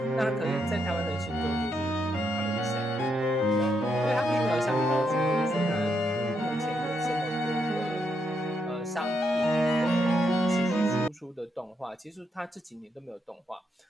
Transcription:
Already playing: violin C5
0.01 cello C3, viola A#3
0.23 viola G#3
0.44 cello C#3, viola A#3, violin F5
0.65 cello F2
0.85 viola C#4
1.08 cello F#2
1.29 cello D#2, viola A#3, violin F#5
1.71 cello F#2, viola D#4, violin D#5
2.14 cello G#2, viola C#4, violin F5
2.57 cello A#2, violin F#5
2.98 cello C3, viola C4, violin G#5
3.20 violin C5
3.40 cello G#2, viola D#4
3.62 violin C#5
3.82 cello B2, viola B3, violin D#5 G#5
4.03 viola C#4
4.25 cello A#2, viola D#4
4.46 viola F4
4.67 cello C3, viola D#4, violin C5 A5
4.89 viola D4
5.08 cello D#3, viola C4, violin G5
5.31 viola A#3
5.51 cello F3, viola G#3, violin D5 F5
5.73 cello G#2
6.16 cello A#2
6.38 cello D#3, viola A#3, violin F#5
6.60 viola B3
6.83 viola C#4
7.04 viola B3
7.26 viola A#3
7.70 viola G#3
7.91 viola F#3
9.00 viola A#3, violin D#5 F#5
9.22 violin G#5
9.43 cello D#3, violin A#5
9.65 violin B5
9.86 cello F3, violin C#5 A#5
10.08 violin G#5
10.28 cello F#3, violin F#5
10.50 violin F5
10.71 cello G#3, viola D#4, violin B4 D#5
10.92 cello B2

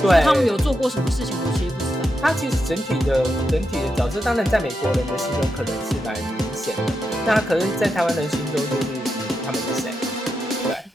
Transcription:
Already playing: riser
0.00 closed hi-hat
0.10 fm bass C2, string machine C5 A5 E6, kick, snare, closed hi-hat, riser
0.24 snare, closed hi-hat
0.34 fm bass G2, closed hi-hat, open hi-hat
0.48 closed hi-hat
0.59 upright piano C3 E4 G4 A4 C5, kick, snare, closed hi-hat
0.73 closed hi-hat
0.83 open hi-hat
0.97 upright piano C3 E4 G4 A4 C5, fm bass C3, closed hi-hat
1.07 kick, snare, closed hi-hat
1.21 upright piano C3 E4 G4 A4 C5, closed hi-hat
1.31 upright piano C3 E4 G4 A4 C5, closed hi-hat, open hi-hat
1.45 fm bass A2, upright piano C3 E4 G4 A4 C5, snare, closed hi-hat
1.56 kick, snare, closed hi-hat
1.69 fm bass C3, closed hi-hat
1.79 fm bass E2, upright piano C3 E4 G4 A4 C5, closed hi-hat, open hi-hat
1.93 closed hi-hat
2.04 fm bass C2, kick, snare, closed hi-hat
2.18 closed hi-hat
2.28 fm bass G2, closed hi-hat, open hi-hat
2.42 closed hi-hat
2.52 upright piano C3 E4 G4 A4 C5, kick, snare, closed hi-hat
2.66 closed hi-hat
2.76 closed hi-hat, open hi-hat
2.90 fm bass C3, upright piano C3 E4 G4 A4 C5, closed hi-hat
3.01 kick, snare, closed hi-hat
3.14 upright piano C3 E4 G4 A4 C5, snare, closed hi-hat
3.25 fm bass E2, upright piano C3 E4 G4 A4 C5, closed hi-hat, open hi-hat
3.39 fm bass E2, upright piano C3 E4 G4 A4 C5, snare, closed hi-hat
3.49 kick, snare, closed hi-hat
3.63 fm bass E2, closed hi-hat
3.73 fm bass C2, upright piano G3 F4 G4 B4 D5, closed hi-hat, open hi-hat
3.87 closed hi-hat
3.97 fm bass G1, string machine G4 F5 B5, kick, snare, closed hi-hat
4.11 snare, closed hi-hat
4.22 fm bass D2, closed hi-hat, open hi-hat
4.36 closed hi-hat
4.45 upright piano G3 F4 G4 B4 D5, kick, snare, closed hi-hat
4.60 closed hi-hat
4.70 open hi-hat
4.84 fm bass G2, upright piano G3 F4 G4 B4 D5, closed hi-hat
4.94 kick, snare, closed hi-hat
5.08 upright piano G3 F4 G4 B4 D5, closed hi-hat
5.18 upright piano G3 F4 G4 B4 D5, closed hi-hat, open hi-hat
5.32 fm bass E2, upright piano G3 F4 G4 B4 D5, snare, closed hi-hat
5.43 kick, snare, closed hi-hat
5.56 fm bass G2, closed hi-hat
5.67 fm bass A1, upright piano A3 E4 G4 A4 C5, string machine A4 G5 C6, closed hi-hat, open hi-hat
5.81 closed hi-hat
5.91 fm bass A1, kick, snare, closed hi-hat
6.05 closed hi-hat
6.15 fm bass E2, closed hi-hat, open hi-hat
6.29 closed hi-hat
6.39 upright piano A3 E4 G4 A4 C5, kick, snare, closed hi-hat
6.53 closed hi-hat
6.64 closed hi-hat, open hi-hat
6.77 fm bass A2, upright piano A3 E4 G4 A4 C5, closed hi-hat
6.88 kick, snare, closed hi-hat
7.02 upright piano A3 E4 G4 A4 C5, snare, closed hi-hat
7.12 fm bass D2, upright piano A3 E4 G4 A4 B4, closed hi-hat, open hi-hat
7.26 fm bass C2, upright piano A3 E4 G4 A4 C5, snare, closed hi-hat
7.36 kick, snare, closed hi-hat
7.50 fm bass C2, closed hi-hat
7.60 fm bass A1, upright piano C3 E4 G4 A4 C5, closed hi-hat, open hi-hat
7.74 closed hi-hat
7.84 fm bass C2, string machine C5 A5 E6, kick, snare, closed hi-hat, tambourine
7.98 snare, closed hi-hat, tambourine
8.09 fm bass G2, snare, closed hi-hat, open hi-hat, tambourine
8.23 closed hi-hat, tambourine
8.33 upright piano C3 E4 G4 A4 C5, kick, snare, closed hi-hat, tambourine
8.47 closed hi-hat, tambourine
8.57 snare, open hi-hat, tambourine
8.71 fm bass C3, upright piano C3 E4 G4 A4 C5, closed hi-hat, tambourine
8.81 kick, snare, closed hi-hat, tambourine
8.95 closed hi-hat
9.06 snare, closed hi-hat, open hi-hat, tambourine
9.19 fm bass A2, snare, closed hi-hat, tambourine
9.30 upright piano C3 E4 G4 A4 C5, kick, snare, closed hi-hat, tambourine
9.44 fm bass C3, closed hi-hat
9.54 fm bass E2, snare, closed hi-hat, open hi-hat, tambourine
9.68 upright piano C3 E4 G4 A4 C5, closed hi-hat, tambourine
9.78 fm bass C2, kick, snare, closed hi-hat, tambourine
9.92 closed hi-hat, tambourine
10.02 fm bass G2, snare, closed hi-hat, open hi-hat, tambourine
10.16 closed hi-hat, tambourine
10.26 upright piano C3 E4 G4 A4 C5, kick, snare, closed hi-hat, tambourine
10.40 closed hi-hat, tambourine
10.51 snare, closed hi-hat, open hi-hat, tambourine
10.64 fm bass C3, upright piano C3 E4 G4 A4 C5, closed hi-hat, tambourine

